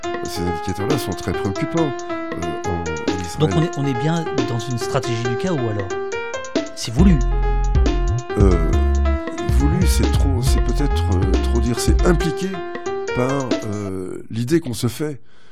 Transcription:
<<
  \new Staff \with { instrumentName = "Grand piano" } { \time 4/4 \key f \minor \tempo 4 = 138 f'8. aes'16 aes'8. g'16 f'4 g'8 e'8 | f'8. e'8. f'8 aes'8 bes'8 aes'4 | f'8. aes'16 aes'8. g'16 f'4 g'8 f'8 | g'8. f'8. g'8 bes'8 c''8 e''4 |
f'8. aes'16 aes'8. g'16 f'4 g'8 e'8 | f'8. e'8. f'8 aes'8 bes'8 aes'4 | f'8. aes'16 aes'8. g'16 f'4 g'8 f'8 | g'8. f'8. g'8 bes'8 c''8 e''4 | }
  \new Staff \with { instrumentName = "808-style bass" } { \clef bass \time 4/4 \key f \minor r1 | r1 | r1 | r1 |
f,,4.~ f,,16 f,,8. c16 r8 f,,8. | des,4 r8. des,8 f16 des,8. f,8 des16 | f,,4 f,8. c,4 r8 f,,8 aes,,16 | r1 | }
  \new DrumStaff \with { instrumentName = "Drums" } \drummode { \time 4/4 hh16 ss16 hh8 r8 hh8 <hh sn>8 hh16 hh16 r16 hh16 hh8 | hh8 hh8 r16 ss16 hh8 hh8 hh16 hh16 <hh sn>32 hh32 hh32 hh8 r32 | hh16 ss16 hh8 r8 hh8 <hh sn>8 hh16 hh16 r16 hh16 hh8 | hh8 hh8 r16 ss16 hh8 hh8 hh16 hh16 <hh sn>16 hh16 hho8 |
<hh bd>16 ss16 hh8 r8 hh16 bd16 <hh sn>8 hh16 hh16 r16 <hh bd>16 hh8 | hh8 hh8 r16 ss16 hh16 bd16 hh8 <hh bd>16 hh16 <hh sn>32 hh32 <hh bd>32 hh8 r32 | <hh bd>16 ss16 hh8 r8 hh16 bd16 <hh sn>8 hh16 hh16 r16 <hh bd>16 hh8 | hh8 hh8 r16 ss16 hh8 hh8 hh16 hh16 <hh sn>16 hh16 hho8 | }
>>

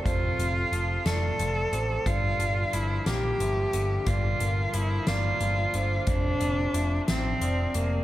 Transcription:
<<
  \new Staff \with { instrumentName = "Vibraphone" } { \time 6/8 \key g \dorian \tempo 4. = 60 c''8 a'4 d''4 c''8 | r4 f'''4 e''4 | d''8 bes'4 d''4 c''8 | c''4 e''4 d''4 | }
  \new Staff \with { instrumentName = "Cello" } { \time 6/8 \key g \dorian f'4. a'4. | f'4 e'8 g'4. | f'4 e'8 f'4. | d'4. c'4 bes8 | }
  \new Staff \with { instrumentName = "Clean electric guitar" } { \clef bass \time 6/8 \key g \dorian <f, c f a>8 c8 f8 a8 f8 c8 | g,8 d8 f8 bes8 f8 d8 | g,8 d8 f8 bes8 f8 d8 | f,8 c8 f4 f8 c8 | }
  \new Staff \with { instrumentName = "Picked electric bass" } { \clef bass \time 6/8 \key g \dorian f,,8 f,,8 f,,8 f,,8 f,,8 a,,8 | g,,8 g,,8 g,,8 bes,,8 g,,8 g,,8 | g,,8 g,,8 g,,8 g,,8 g,,8 g,,8 | f,,8 f,,8 f,,8 a,,8 f,,8 f,,8 | }
  \new DrumStaff \with { instrumentName = "Drums" } \drummode { \time 6/8 <hh bd>8 hh8 hh8 <hh sn>8 hh8 hh8 | <hh bd>8 hh8 hh8 <hh sn>8 hh8 hh8 | <hh bd>8 hh8 hh8 <hh sn>8 hh8 hh8 | <hh bd>8 hh8 hh8 <hh sn>8 hh8 hh8 | }
>>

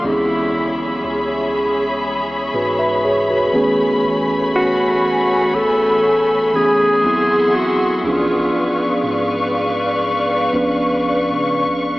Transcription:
<<
  \new Staff \with { instrumentName = "String section" } { \time 4/4 \key cis \phrygian \tempo 4 = 60 << { <cis'' b''>1~ | <cis'' b''>2. <e'' bis''>4 | <d'' cis'''>1 | } \\ { <gis' e''>2.~ <gis' e''>8 <a gis''>8~ | <a gis''>2. <gis' fis''>4 | <b' eis''>1 | } >> }
  \new Staff \with { instrumentName = "Alto saxophone" } { \time 4/4 \key cis \phrygian e'4 r2. | r8 fis'4 a'4 gis'4 fis'8 | eis'4 r2. | }
  \new Staff \with { instrumentName = "Tine electric piano" } { \time 4/4 \key cis \phrygian r2 r8 <fis' b'>16 <b' e''>16 <gis' cis''>16 <fis' b'>8 r16 | r1 | r1 | }
  \new Staff \with { instrumentName = "Tine electric piano" } { \time 4/4 \key cis \phrygian <dis e gis b cis' gis'>4. r2 <e a b cis' gis'>8~ | <e a b cis' gis'>4 r4. <e a b cis' gis'>8 <fis b bis e' gis'>4 | <eis b cis' d' gis'>4. r4 <eis b cis' d' b'>4 r8 | }
  \new Staff \with { instrumentName = "808-style bass" } { \clef bass \time 4/4 \key cis \phrygian cis,8. b,,16 cis,4. gis,4 r8 | a,,4 r8 a,,4. gis,,8 r8 | cis,8 r8 gis,4. cis,8. cis16. cis,16. | }
>>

